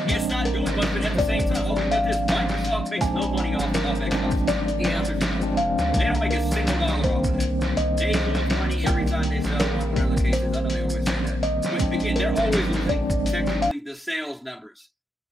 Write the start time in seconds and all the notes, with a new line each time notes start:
Already playing: G3 A#3 C4
0.05 A#1 F3 G#3, kick, closed hi-hat, maracas
0.10 C4 D4
0.30 closed hi-hat, maracas
0.45 A#4, closed hi-hat
0.66 G#1, snare, maracas
0.82 snare, closed hi-hat, maracas
1.02 snare, maracas
1.15 F3 G#3 D5, kick, closed hi-hat
1.20 C4 D4
1.39 kick, maracas
1.55 closed hi-hat, maracas
1.76 snare, maracas
1.91 F5, closed hi-hat
2.12 closed hi-hat, maracas
2.28 snare, closed hi-hat, maracas
2.49 snare, maracas
2.65 closed hi-hat
2.86 maracas
2.98 A#1 F3 G#3 G#5, kick, closed hi-hat, maracas
3.03 C4 D4
3.22 closed hi-hat, maracas
3.37 closed hi-hat
3.59 G#1, snare, maracas
3.74 A#4, snare, closed hi-hat, maracas
3.95 maracas
4.07 F3 G#3, closed hi-hat
4.12 C4 D4, snare
4.31 kick, maracas
4.47 D5, snare, closed hi-hat, maracas
4.68 closed hi-hat, maracas
4.84 snare, closed hi-hat
5.05 maracas
5.21 snare, closed hi-hat, maracas
5.40 F3 G#3 C4 D4, maracas
5.57 F1 F5, closed hi-hat
5.78 D2, snare, maracas
5.91 C2 D#3 G3, kick, closed hi-hat, maracas
5.95 A#3 D4
6.14 closed hi-hat, maracas
6.31 A#4, closed hi-hat
6.51 snare, maracas
6.67 snare, closed hi-hat, maracas
6.88 snare, maracas
7.01 D#3 G3 C5, kick, closed hi-hat
7.05 A#3 C4
7.24 kick, maracas
7.40 closed hi-hat, maracas
7.61 snare, maracas
7.77 C2 D#5, closed hi-hat
7.97 closed hi-hat, maracas
8.13 snare, closed hi-hat, maracas
8.35 snare, maracas
8.50 snare, closed hi-hat
8.71 maracas
8.83 C2 D#3 G3 G5, kick, closed hi-hat, maracas
8.88 A#3
9.07 closed hi-hat, maracas
9.23 closed hi-hat
9.44 A#1, snare, maracas
9.60 A#4, snare, closed hi-hat, maracas
9.81 maracas
9.93 D#3 G3, kick, closed hi-hat
9.97 A#3 C4
10.17 kick, maracas
10.33 C5, closed hi-hat, maracas
10.54 closed hi-hat, maracas
10.70 closed hi-hat
10.90 maracas
11.06 snare, closed hi-hat, maracas
11.27 maracas
11.43 D#5, closed hi-hat
11.63 snare, maracas
11.76 A#1 F3 G#3, kick, closed hi-hat, maracas
11.81 C4 D4
12.00 closed hi-hat, maracas
12.16 A#4, closed hi-hat
12.36 G#1, snare, maracas
12.52 snare, closed hi-hat, maracas
12.73 snare, maracas
12.86 F3 G#3 D5, kick, closed hi-hat
12.90 C4 D4
13.10 kick, maracas
13.26 closed hi-hat, maracas
13.46 snare, maracas
13.62 F5, closed hi-hat